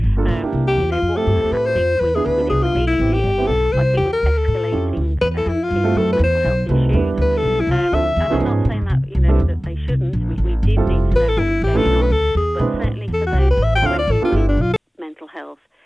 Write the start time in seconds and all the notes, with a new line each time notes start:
0.04 G1
0.17 A#3 D4 F4 A4
0.28 A#1
0.42 A#3 D4 E4 G4, muted upright bass stroke
0.53 C2
0.67 G4
0.77 E2
0.92 F4
1.02 F2
1.16 A3 C4 E4 G4 A4
1.27 G2
1.35 F2
1.42 A3 C4 E4 G4
1.51 A2 B4
1.66 C5
1.75 F2
2.00 E2 B4
2.15 B3 D4 E4 G#4
2.25 D2 B4
2.39 B3 D4 E4 B4
2.50 C2 G#4
2.63 F4
2.75 B1
2.87 E4
2.99 A1 B3 C4 E4 G4
3.13 G4
3.24 G1
3.38 B3 C4 E4 G4
3.47 B1 A4
3.72 C2 C5
3.97 E2 G4
4.13 A#4
4.23 D2
4.38 A4
4.48 A2
4.72 F2 C#4 E4 F4 G4
4.97 D2
5.21 E2 B4
5.37 A4
5.46 F2 E4
5.63 F4
5.71 G2
5.84 A3 C4 E4 F#4 A4
5.95 F#2 A4
6.12 B4
6.19 E2
6.24 C5
6.44 B1
6.69 C2 A3 C4 D#4 F#4 B4
6.93 E2 G3 B3 D4 E4 B4
7.18 D2 B4
7.37 A4
7.43 B1
7.60 E4
7.67 C2 F4
7.82 muted upright bass stroke
7.92 D2 F3 C4 D4 E4 A4 E5
8.16 E2
8.24 D2
8.30 C2 F3 B3 C#4 D#4 G#4
8.40 G#2
8.65 A#2
8.73 G#2
8.90 C3
9.04 muted upright bass stroke
9.15 C2
9.28 G3 C4 D4 E4 A4
9.40 E2
9.64 D2
9.88 C2
10.13 A#1
10.38 A1
10.63 G1
10.77 G3 C4 E4 F4 A4
10.87 F1
11.11 A1
11.16 B4
11.28 A4
11.37 G1 E4
11.62 A1 G4
11.74 A3 C#4 D4 F4 A4 B4
11.86 B1
12.02 B4
12.10 D2 A4
12.35 E2 G#4
12.59 B2 G#3 C4 D4 E4 B4
12.73 muted upright bass stroke
12.83 A2
13.08 E2
13.13 A4
13.27 F#4
13.33 C2
13.39 G4
13.51 B4
13.57 A1
13.63 E5
13.75 G5
13.82 D2 C4 D4 E4 F4 A4 F5
13.98 D5
14.07 A1
14.12 A4
14.22 B3 D4 F4 G4 A4
14.32 G1 E4
14.49 D4
14.57 B1
14.61 F4